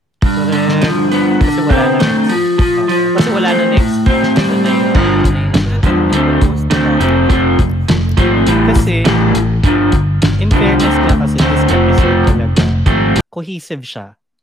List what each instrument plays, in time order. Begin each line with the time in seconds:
0.22 clean electric guitar G2, kick, open hi-hat
0.52 clean electric guitar D3, open hi-hat
0.69 snare
0.81 clean electric guitar F3, snare, open hi-hat
1.11 clean electric guitar B3, open hi-hat
1.40 clean electric guitar D3, kick, open hi-hat
1.70 clean electric guitar C4, kick, open hi-hat
1.99 clean electric guitar A3, snare, open hi-hat
2.29 clean electric guitar F3, open hi-hat
2.58 clean electric guitar F3, kick, open hi-hat
2.88 clean electric guitar F3, open hi-hat
3.18 clean electric guitar A3, snare, open hi-hat
3.47 clean electric guitar C4, open hi-hat
3.76 clean electric guitar A2, kick, open hi-hat
4.06 clean electric guitar C4, kick, open hi-hat
4.23 snare
4.36 clean electric guitar G3, snare, open hi-hat
4.66 clean electric guitar C4, open hi-hat
4.95 picked electric bass G1, clean electric guitar G2 D3 F3, kick, crash
5.24 picked electric bass G1, clean electric guitar G2 D3, kick, closed hi-hat
5.53 picked electric bass G1, clean electric guitar G2 D3, snare, closed hi-hat
5.83 picked electric bass E2, clean electric guitar G2 D3 F3, kick, closed hi-hat
6.11 picked electric bass D2, clean electric guitar D3 A3 C4, closed hi-hat
6.41 picked electric bass D2, clean electric guitar D3 A3, kick, closed hi-hat
6.70 picked electric bass D2, clean electric guitar D3 A3 C4, snare, closed hi-hat
6.99 picked electric bass F1, clean electric guitar F3 A3 C4, closed hi-hat
7.29 picked electric bass F1, clean electric guitar F3 A3 C4, kick, closed hi-hat
7.59 picked electric bass F1, clean electric guitar F3 A3, kick, closed hi-hat
7.88 picked electric bass F1, clean electric guitar F3 A3, snare, closed hi-hat
8.17 picked electric bass G#1, clean electric guitar F3 A3 C4, kick, closed hi-hat
8.47 picked electric bass A1, clean electric guitar A2 E3 G3, closed hi-hat
8.75 picked electric bass A1, clean electric guitar A2 E3, kick, closed hi-hat
9.04 picked electric bass A1, clean electric guitar A2 E3 G3, snare, closed hi-hat
9.34 picked electric bass A1, clean electric guitar A2 E3, closed hi-hat
9.63 picked electric bass G1, clean electric guitar G2 D3 F3, kick, closed hi-hat
9.92 picked electric bass G1, clean electric guitar G2 D3, kick, closed hi-hat
10.22 picked electric bass G1, clean electric guitar G2 D3, snare, closed hi-hat
10.51 picked electric bass C2, clean electric guitar G2 D3 F3, kick, closed hi-hat
10.80 picked electric bass D2, clean electric guitar D3 A3 C4, closed hi-hat
11.09 picked electric bass D2, clean electric guitar D3 A3, kick, closed hi-hat
11.38 picked electric bass D2, clean electric guitar D3 A3 C4, snare, closed hi-hat
11.68 picked electric bass F1, clean electric guitar F3 A3 C4, closed hi-hat
11.98 picked electric bass F1, clean electric guitar F3 A3 C4, kick, closed hi-hat
12.27 picked electric bass F1, clean electric guitar F3 A3, kick, closed hi-hat
12.56 picked electric bass F1, clean electric guitar F3 A3, snare, closed hi-hat
12.86 picked electric bass G#1, clean electric guitar F3 A3 C4, kick, closed hi-hat
13.15 picked electric bass A1, clean electric guitar A2 E3 G3, closed hi-hat